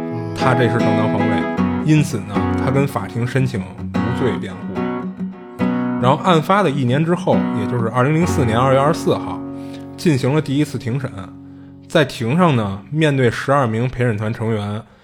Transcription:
0.00 0.38 E3 medium
0.00 0.40 B3 medium
0.00 0.40 E4 medium
0.00 0.40 G#4 medium
0.39 0.78 E3 medium
0.39 0.78 B3 medium
0.39 0.79 E4 medium
0.39 0.80 G#4 medium
0.79 1.17 E3 medium
0.79 1.18 B3 loud
0.79 1.19 E4 loud
0.79 1.19 G#4 loud
1.18 1.41 E3 medium
1.18 1.42 B3 medium
1.18 1.41 E4 medium
1.18 1.40 G#4 medium
1.41 1.56 B3 medium
1.41 1.57 E4 medium
1.41 1.57 G#4 medium
1.57 1.79 F#2 medium
1.57 1.80 C#3 medium
1.57 1.81 F#3 medium
1.57 1.81 B3 medium
1.57 1.81 C#4 medium
1.57 1.81 F#4 medium
1.80 1.94 F#2 soft
1.80 1.95 C#3 soft
1.80 1.97 F#3 medium
1.95 2.28 F#2 medium
1.95 2.29 C#3 medium
1.95 2.30 F#3 medium
2.34 2.72 F#2 medium
2.34 2.74 C#3 medium
2.34 2.75 F#3 medium
2.34 2.75 B3 medium
2.34 2.75 C#4 medium
2.34 2.75 F#4 medium
2.74 2.96 F#2 soft
2.74 2.97 C#3 medium
2.74 2.98 F#3 medium
2.97 3.28 F#2 soft
2.97 3.29 C#3 medium
2.97 3.29 F#3 medium
3.36 3.52 F#2 soft
3.36 3.54 C#3 soft
3.36 3.55 F#3 soft
3.53 3.77 F#2 medium
3.53 3.78 C#3 medium
3.53 3.79 F#3 medium
3.78 3.93 F#2 medium
3.78 3.93 C#3 medium
3.78 3.94 F#3 medium
3.94 4.35 F#2 medium
3.94 4.33 C#3 medium
3.94 4.35 F#3 medium
3.94 4.35 B3 medium
3.94 4.36 C#4 medium
3.94 4.36 F#4 medium
4.34 4.58 B2 medium
4.34 4.60 F#3 medium
4.59 4.74 B2 soft
4.59 4.75 F#3 soft
4.75 4.99 B2 medium
4.75 5.01 F#3 medium
4.75 5.01 B3 medium
4.75 5.01 C#4 medium
4.75 5.01 F#4 medium
5.00 5.16 B2 soft
5.00 5.18 F#3 medium
5.17 5.52 B2 soft
5.17 5.54 F#3 medium
5.59 6.00 B2 medium
5.59 6.02 F#3 medium
5.59 6.02 B3 medium
5.59 6.02 C#4 medium
5.59 6.02 F#4 medium
6.01 6.25 B2 medium
6.01 6.28 F#3 medium
6.27 6.60 B2 soft
6.27 6.61 F#3 soft
6.70 6.86 B2 soft
6.70 6.89 F#3 soft
6.87 7.13 B2 medium
6.87 7.15 F#3 medium
7.14 7.30 B2 soft
7.14 7.31 F#3 soft
7.32 7.75 B2 medium
7.32 7.77 F#3 medium
7.32 7.77 B3 medium
7.32 7.78 C#4 medium
7.32 7.78 F#4 medium
7.77 8.15 B2 soft
7.77 8.17 F#3 medium
8.21 13.03 F#2 medium
8.21 13.05 C#3 medium
8.21 13.06 F#3 medium
8.26 13.08 A#3 medium
8.26 13.10 C#4 medium
8.26 13.11 F#4 medium

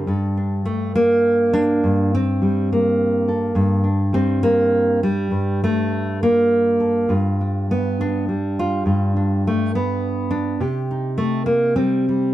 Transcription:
0.00 0.65 G3 medium
0.07 1.83 G2 medium
0.07 1.87 A4 medium
0.37 1.53 D4 soft
0.65 0.95 A3 medium
0.95 2.13 A#3 medium
1.53 2.12 D4 loud
1.84 3.55 G2 medium
2.15 3.28 C4 loud
2.42 2.72 G3 medium
2.73 3.86 A#3 medium
3.28 3.55 A4 medium
3.55 5.30 G2 medium
3.55 5.28 A4 medium
3.84 4.14 D4 soft
4.13 4.43 G3 medium
4.13 5.02 C4 loud
4.43 5.02 A#3 loud
5.03 5.62 G3 loud
5.31 7.08 G2 medium
5.64 6.21 A3 loud
6.23 7.12 A#3 medium
6.80 7.07 A4 soft
7.09 8.84 G2 medium
7.09 8.58 F4 medium
7.41 8.00 D4 soft
7.71 8.28 B3 medium
8.01 9.15 D4 medium
8.29 9.47 G3 medium
8.59 8.86 F4 loud
8.86 10.60 G2 medium
8.86 10.57 F4 soft
9.16 10.29 D4 soft
9.47 9.75 A3 medium
9.75 10.61 B3 medium
10.31 10.60 D4 loud
10.60 12.33 C3 medium
10.60 12.33 G4 medium
10.91 11.75 D#4 medium
11.18 11.46 A3 loud
11.46 11.77 A#3 medium
11.76 12.08 G3 medium
11.76 12.33 C4 loud
12.09 12.33 G3 soft

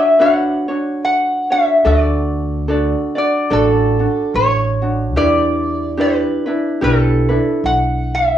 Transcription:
0.00 0.19 D4 soft
0.00 0.19 F#4 soft
0.00 0.20 C#5 soft
0.00 0.21 E5 medium
0.19 0.67 D4 medium
0.19 0.67 F#4 medium
0.19 0.67 B4 medium
0.19 0.67 C#5 medium
0.19 1.03 F#5 medium
0.68 1.52 D4 soft
0.68 1.51 F#4 soft
0.68 1.49 C#5 soft
1.05 1.51 F#5 medium
1.50 1.84 D4 soft
1.50 1.85 F#4 soft
1.50 1.85 C#5 soft
1.50 1.86 E5 medium
1.84 2.93 D2 loud
1.84 2.68 D4 medium
1.84 2.68 F#4 medium
1.84 2.67 A4 medium
1.84 2.70 D5 medium
1.84 2.64 D5 medium
2.68 3.16 D4 medium
2.68 3.15 F#4 medium
2.68 3.15 A4 medium
2.68 3.14 D5 medium
3.15 3.50 D4 soft
3.15 3.50 F#4 soft
3.15 3.50 D5 soft
3.15 3.53 D5 medium
3.50 4.04 A1 medium
3.50 3.98 D4 medium
3.50 3.98 F#4 medium
3.50 3.98 A4 medium
3.50 4.37 A4 medium
3.50 3.98 D5 medium
3.99 4.82 D4 soft
3.99 4.81 F#4 soft
4.34 5.16 A1 medium
4.34 5.17 C#5 medium
4.82 5.15 D4 soft
4.82 5.16 F#4 soft
5.16 6.24 E2 loud
5.16 5.97 D4 medium
5.16 5.98 E4 medium
5.16 5.96 G4 medium
5.16 5.98 B4 medium
5.16 6.02 D5 medium
5.97 6.46 D4 medium
5.97 6.46 E4 soft
5.97 6.45 G4 medium
5.97 6.45 B4 medium
5.97 6.85 B4 medium
6.46 6.81 D4 soft
6.46 6.81 E4 soft
6.46 6.81 B4 soft
6.81 7.36 B1 medium
6.81 7.29 D4 medium
6.81 7.29 E4 medium
6.81 7.29 G4 medium
6.81 7.68 A4 medium
6.81 7.28 B4 medium
7.29 8.37 D4 soft
7.29 8.37 E4 soft
7.29 8.37 B4 soft
7.64 8.37 B1 medium
7.64 8.13 F#5 medium
8.15 8.37 E5 medium

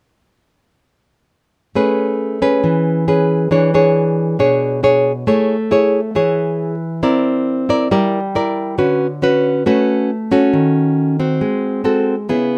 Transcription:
1.75 2.61 A3 soft
1.75 2.38 C#4 soft
1.75 2.38 G#4 soft
1.75 2.38 B4 soft
2.42 3.04 C#4 soft
2.42 3.04 G#4 soft
2.42 3.04 B4 soft
2.64 3.49 E3 medium
3.08 3.50 C#4 soft
3.08 3.50 G#4 soft
3.08 3.50 B4 medium
3.51 4.37 E3 medium
3.51 3.70 D4 soft
3.51 3.70 G#4 soft
3.51 3.70 C#5 soft
3.74 4.36 D4 medium
3.74 4.36 G#4 medium
3.74 4.36 C#5 medium
4.39 5.25 B2 medium
4.39 4.80 D4 soft
4.39 4.80 G#4 soft
4.39 4.80 C#5 soft
4.83 5.11 D4 soft
4.83 5.12 G#4 soft
4.83 5.12 C#5 medium
5.27 6.13 A3 medium
5.27 5.55 E4 soft
5.27 5.56 G#4 soft
5.27 5.56 C#5 soft
5.71 5.99 E4 soft
5.71 5.99 G#4 medium
5.71 6.00 C#5 medium
6.15 7.01 E3 medium
6.15 6.74 E4 medium
6.15 6.74 G#4 medium
6.15 6.74 C#5 soft
7.03 7.88 C4 medium
7.03 7.65 E4 medium
7.03 7.65 A#4 soft
7.03 7.65 D5 medium
7.69 7.87 E4 soft
7.69 7.87 A#4 medium
7.69 7.88 D5 medium
7.91 8.77 G3 medium
7.91 8.19 E4 soft
7.91 8.19 A#4 medium
7.91 8.20 D5 medium
8.35 8.77 E4 medium
8.35 8.77 A#4 soft
8.35 8.77 D5 soft
8.78 9.64 D3 medium
8.78 9.06 C#4 soft
8.78 9.06 F#4 medium
8.78 9.07 B4 medium
9.22 9.63 C#4 soft
9.22 9.63 F#4 soft
9.22 9.63 B4 medium
9.66 10.52 A3 medium
9.66 10.10 C#4 medium
9.66 10.10 F#4 medium
9.66 10.10 B4 medium
10.32 11.16 C#4 medium
10.32 11.16 F#4 medium
10.32 11.16 A4 medium
10.53 11.39 D#3 medium
11.20 11.82 C4 soft
11.20 11.82 F#4 soft
11.41 12.27 G#3 medium
11.84 12.15 C4 soft
11.84 12.15 F#4 medium
11.84 12.15 A4 medium
12.29 12.57 C#3 medium
12.29 12.57 B3 medium
12.29 12.57 E4 soft
12.29 12.57 G#4 soft

